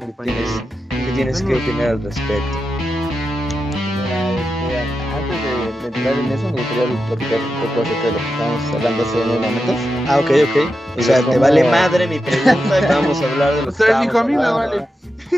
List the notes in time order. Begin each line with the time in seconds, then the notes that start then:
0.29 A1 A2
0.60 muted overdriven electric guitar stroke
0.91 B1 B2
1.23 A1 A2
1.54 D2 D3
1.86 A1 A2
2.16 C#2 C#3
2.79 E2 E3
3.10 D2 D3
3.75 G2 G3
4.05 F#2 F#3
4.37 E2 E3
4.69 C#2 C#3
5.30 A2 E4 A4 C#5
5.60 E4 A4 C#5
5.65 muted overdriven electric guitar stroke
5.92 B2 E4 A4 C#5
6.24 A2 E4 A4 C#5
6.57 D3 E4 A4 C#5
6.90 A2 E4 A4 C#5
7.22 C#3 E4 A4 C#5
7.56 E4 A4 B4
7.85 E3 E4 A4 C#5
8.16 D3 E4 A4 C#5
8.46 E4 A4 C#5
8.80 A2 E4 A4 E5
9.12 E4 A4 C#5
9.42 B2 E4 A4 C#5
9.76 E4 A4 C#5
10.05 E3 E4 A4 C#5
10.38 A2 E4 A4 C#5
10.70 E4 A4 C#5, muted overdriven electric guitar stroke
11.00 B2 E4 A4 C#5
11.32 A2 E4 C#5
11.36 A4
11.64 D3 E4 A4
11.68 E5
11.95 A2 E4 A4 C#5
12.23 E4 A4 C#5
12.28 C#3
12.57 E4 A4 E5
12.87 E3 E4 A4 C#5
13.20 D3 E4 A4 C#5
13.55 E4 A4 B4